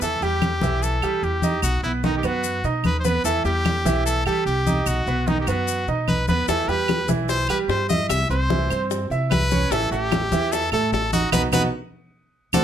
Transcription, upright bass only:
0.01 0.20 E2 medium
0.21 0.60 E2 medium
0.61 1.00 B1 medium
1.02 1.22 E3 medium
1.23 1.61 E2 medium
1.63 1.82 B1 medium
1.83 2.21 B1 medium
2.23 2.62 F#2 medium
2.64 2.83 B2 medium
2.83 3.22 D#2 medium
3.24 3.44 E2 medium
3.44 3.83 E2 medium
3.85 4.24 B1 medium
4.26 4.45 E3 medium
4.46 4.84 C2 medium
4.86 5.06 B1 medium
5.06 5.45 B1 medium
5.47 5.86 F#2 medium
5.88 6.07 B2 medium
6.08 6.26 B1 medium
6.28 6.46 D#2 medium
6.48 6.67 E2 medium
6.68 7.07 E2 medium
7.08 7.47 B1 medium
7.48 7.68 E3 medium
7.68 8.07 G2 medium
8.09 8.29 C2 medium
8.30 8.68 C2 medium
8.70 9.09 G2 medium
9.10 9.30 C3 medium
9.31 9.69 C2 medium
9.71 9.90 A1 medium
9.91 10.30 A1 medium
10.32 10.70 E2 medium
10.72 10.91 A2 medium
10.92 11.30 A1 medium
11.32 11.47 B1 medium
11.52 11.67 B1 medium
12.53 12.63 D2 medium

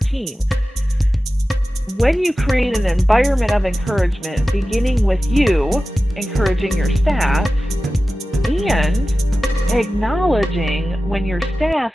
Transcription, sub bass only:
0.01 0.11 G1 loud
0.40 0.48 G1 medium
0.75 1.08 G1 loud
1.14 1.45 G1 loud
1.50 1.83 F1 medium
2.00 2.10 G1 loud
2.38 2.46 G1 medium
2.74 3.07 G1 medium
3.12 3.44 G1 loud
3.49 3.81 F1 medium
3.98 4.08 G1 loud
4.37 4.45 G1 medium
4.72 5.05 G1 medium
5.11 5.42 G1 medium
5.47 5.79 F1 medium
5.97 6.07 G1 loud
6.35 6.43 G1 medium
6.71 7.03 G1 medium
7.09 7.40 G1 loud
7.45 7.78 F1 medium
7.95 8.05 G1 loud
8.33 8.41 G1 medium
8.69 9.02 G1 medium
9.08 9.39 G1 loud
9.44 9.76 F1 medium
9.93 11.73 G1 medium

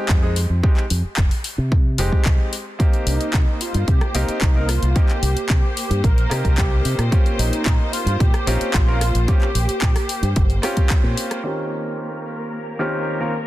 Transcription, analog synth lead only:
3.07 3.63 D#4 medium
3.61 3.90 F4 medium
3.88 4.16 G4 medium
4.15 4.71 D#4 medium
4.69 4.97 F4 medium
4.96 5.49 G4 loud
5.50 6.05 G4 loud
6.04 6.59 A#4 loud
6.58 6.98 G4 medium
7.39 7.94 D#4 loud
7.93 8.21 F4 loud
8.20 8.47 G4 loud
8.47 8.59 D#4 medium
8.74 9.30 F4 loud
9.28 10.90 G4 loud

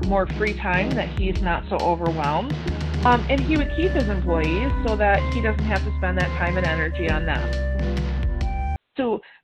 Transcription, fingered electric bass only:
0.03 1.62 C2 medium
1.62 2.67 D2 loud
2.68 3.12 D#2 medium
3.12 3.52 C2 medium
3.56 5.14 C2 medium
5.14 7.05 D2 loud
7.09 8.67 C2 medium
8.67 8.76 D2 loud

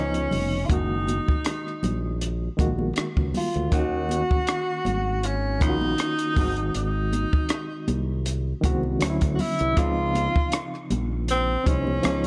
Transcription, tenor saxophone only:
0.00 0.66 C#4 loud
0.65 0.74 F4 medium
0.73 2.22 D#4 medium
3.37 3.76 F4 medium
3.74 5.27 F#4 loud
5.25 5.64 C#4 medium
5.62 6.75 D#4 loud
6.76 8.23 D#4 medium
9.35 9.42 F#4 medium
9.40 9.81 E4 medium
9.79 10.92 F4 loud
11.31 11.69 C4 loud
11.67 12.26 C#4 loud

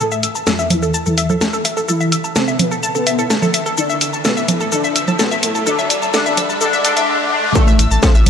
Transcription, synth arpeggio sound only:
0.12 0.20 E5 medium
0.23 0.35 E6 medium
0.35 0.44 A5 medium
0.47 0.56 A4 medium
0.59 0.68 E5 medium
0.82 0.93 A4 loud
0.94 1.03 A5 loud
1.06 1.11 A4 medium
1.18 1.29 E5 loud
1.30 1.41 A4 loud
1.41 1.47 A5 medium
1.53 1.59 A4 loud
1.65 1.74 E5 medium
1.77 1.87 A4 loud
1.88 1.98 A4 loud
2.01 2.09 E5 loud
2.12 2.24 E6 medium
2.24 2.33 A5 medium
2.36 2.45 A4 medium
2.48 2.57 E5 loud
2.71 2.82 A4 loud
2.83 2.92 A5 loud
2.95 3.00 A4 medium
3.07 3.18 E5 loud
3.19 3.30 A4 loud
3.30 3.36 A5 medium
3.42 3.48 A4 loud
3.54 3.63 E5 medium
3.66 3.76 A4 loud
3.77 3.87 A4 medium
3.90 3.98 E5 medium
4.01 4.13 E6 medium
4.13 4.22 A5 medium
4.25 4.34 A4 medium
4.37 4.46 E5 medium
4.61 4.70 A4 medium
4.72 4.81 A4 medium
4.84 4.93 E5 medium
4.96 5.07 E6 medium
5.08 5.17 A5 medium
5.19 5.29 A4 medium
5.31 5.40 E5 medium
5.55 5.65 A4 medium
5.66 5.76 A4 loud
5.79 5.87 E5 loud
5.90 6.02 E6 medium
6.02 6.11 A5 medium
6.14 6.23 A4 loud
6.26 6.35 E5 loud
6.37 6.49 E6 medium
6.49 6.58 A5 medium
6.61 6.70 A4 loud
6.73 6.82 E5 loud
6.85 6.94 A4 loud
6.97 7.06 E5 loud
7.55 7.65 A4 loud
7.55 7.65 A5 medium
7.68 7.76 E5 loud
7.68 7.76 E6 medium
7.79 7.91 E6 medium
7.91 8.00 A5 medium
7.91 8.00 A6 medium
8.03 8.12 A4 medium
8.03 8.12 A5 medium
8.15 8.24 E5 loud
8.15 8.24 E6 medium

